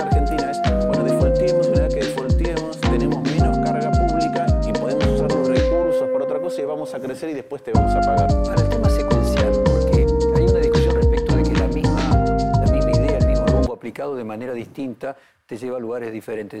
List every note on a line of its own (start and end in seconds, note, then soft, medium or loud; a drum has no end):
0.00 0.65 G3 medium
0.00 0.66 B3 medium
0.00 0.68 F4 medium
0.00 0.95 G#4 medium
0.00 0.13 G5 loud
0.11 0.68 F5 loud
0.11 kick loud
0.11 shaker medium
0.26 shaker medium
0.38 cross-stick loud
0.38 shaker medium
0.54 shaker medium
0.65 0.93 G3 medium
0.65 0.93 B3 medium
0.65 0.94 F4 medium
0.65 1.09 D#5 loud
0.65 kick medium
0.65 clap medium
0.65 shaker medium
0.69 0.95 B4 medium
0.81 shaker soft
0.92 1.80 D#3 medium
0.92 1.81 A#3 medium
0.92 1.81 C4 medium
0.92 1.82 D4 medium
0.92 cross-stick medium
0.92 shaker medium
0.96 1.82 F4 medium
1.08 1.20 D#5 medium
1.08 shaker soft
1.20 2.26 C5 medium
1.20 kick loud
1.20 shaker medium
1.35 shaker soft
1.48 shaker medium
1.63 shaker medium
1.75 kick medium
1.75 shaker medium
1.90 shaker medium
2.02 snare medium
2.02 shaker loud
2.17 cross-stick medium
2.17 shaker soft
2.30 kick loud
2.30 shaker medium
2.45 cross-stick medium
2.45 shaker medium
2.57 cross-stick loud
2.57 shaker medium
2.72 shaker medium
2.83 3.28 D#3 medium
2.83 3.29 A#3 medium
2.83 3.29 C4 medium
2.83 3.30 D4 medium
2.83 kick medium
2.83 clap medium
2.83 shaker medium
2.87 3.30 F4 loud
2.99 shaker soft
3.12 cross-stick medium
3.12 shaker medium
3.26 snare medium
3.26 shaker soft
3.37 4.26 D3 medium
3.37 4.26 G#3 medium
3.37 4.27 A#3 medium
3.37 4.27 C4 medium
3.37 4.28 G4 medium
3.37 4.50 F5 loud
3.37 kick loud
3.37 shaker medium
3.54 shaker soft
3.66 shaker medium
3.81 shaker soft
3.93 kick loud
3.93 shaker medium
4.08 shaker medium
4.21 shaker loud
4.36 cross-stick medium
4.36 shaker soft
4.48 4.93 D#5 loud
4.48 kick loud
4.48 shaker medium
4.63 shaker medium
4.75 cross-stick loud
4.75 shaker medium
4.90 5.30 C5 loud
4.90 shaker medium
5.01 5.29 D3 medium
5.01 5.30 G#3 medium
5.01 5.30 A#3 medium
5.01 5.29 C4 medium
5.01 5.31 G#4 medium
5.01 kick medium
5.01 clap medium
5.01 shaker medium
5.17 shaker soft
5.28 5.51 F3 medium
5.28 5.52 C4 medium
5.28 5.53 D#4 medium
5.28 7.17 C5 loud
5.28 cross-stick medium
5.28 shaker medium
5.33 5.53 G4 medium
5.44 shaker soft
5.57 kick loud
5.57 snare medium
7.74 8.16 G1 loud
7.74 8.62 G3 medium
7.74 8.63 B3 medium
7.74 8.63 D4 medium
7.74 8.64 F4 medium
7.74 8.32 F5 loud
7.74 kick loud
7.74 shaker medium
7.78 8.64 G#4 medium
7.90 shaker soft
8.02 shaker medium
8.17 8.56 F1 medium
8.17 shaker medium
8.29 8.84 D5 loud
8.29 kick loud
8.29 shaker medium
8.44 shaker medium
8.57 9.10 G1 loud
8.57 shaker loud
8.72 cross-stick medium
8.72 shaker soft
8.84 9.41 D5 loud
8.84 kick loud
8.84 shaker medium
8.99 shaker medium
9.10 9.64 B1 loud
9.10 9.56 G3 medium
9.10 9.56 B3 medium
9.10 9.57 D4 medium
9.10 9.57 F4 medium
9.10 9.57 G#4 medium
9.10 cross-stick loud
9.10 shaker medium
9.26 shaker medium
9.38 9.96 C5 loud
9.38 kick medium
9.38 clap medium
9.38 shaker medium
9.53 shaker soft
9.65 9.92 C2 loud
9.65 10.53 F3 medium
9.65 10.54 C4 medium
9.65 10.54 D4 medium
9.65 10.55 D#4 medium
9.65 10.55 A#4 medium
9.65 cross-stick loud
9.65 open hi-hat medium
9.65 shaker loud
9.81 shaker soft
9.93 10.34 C2 loud
9.93 10.21 A#4 medium
9.93 kick loud
9.93 shaker medium
10.08 shaker medium
10.21 11.81 A#4 medium
10.21 shaker medium
10.35 10.74 A#1 medium
10.35 shaker medium
10.48 kick loud
10.48 shaker medium
10.63 shaker medium
10.75 11.28 C2 loud
10.75 snare medium
10.75 shaker loud
10.90 cross-stick medium
10.90 shaker medium
11.02 kick loud
11.02 shaker medium
11.17 cross-stick medium
11.17 shaker medium
11.29 11.82 A#1 loud
11.29 11.74 F3 loud
11.29 11.74 C4 medium
11.29 11.75 D4 medium
11.29 11.75 D#4 medium
11.29 11.76 A#4 loud
11.29 cross-stick loud
11.29 shaker medium
11.45 shaker medium
11.56 kick medium
11.56 clap medium
11.56 shaker medium
11.72 shaker soft
11.83 12.10 G1 medium
11.83 12.06 F3 medium
11.83 12.06 C4 medium
11.83 12.07 D4 medium
11.83 12.07 D#4 medium
11.83 12.08 A#4 medium
11.83 cross-stick loud
11.83 open hi-hat medium
11.83 shaker medium
11.99 snare medium
11.99 shaker medium
12.10 12.52 G#1 loud
12.10 13.00 D3 medium
12.10 12.99 G#3 medium
12.10 12.99 C4 medium
12.10 13.00 G4 medium
12.10 13.01 A#4 medium
12.10 12.63 F5 medium
12.10 kick loud
12.10 shaker medium
12.26 shaker medium
12.39 shaker medium
12.54 12.92 G1 loud
12.54 shaker medium
12.66 13.18 D#5 medium
12.66 kick loud
12.66 shaker medium
12.81 shaker medium
12.93 13.46 G#1 loud
12.93 shaker loud
13.09 cross-stick medium
13.09 shaker medium
13.21 13.67 D#5 medium
13.21 kick loud
13.21 shaker medium
13.35 shaker medium
13.47 13.67 C2 loud
13.47 13.67 G#3 medium
13.47 13.67 C4 medium
13.47 13.67 D4 medium
13.47 13.67 G4 medium
13.47 cross-stick loud
13.47 shaker medium
13.51 13.56 B4 medium
13.57 13.67 C5 medium
13.63 shaker medium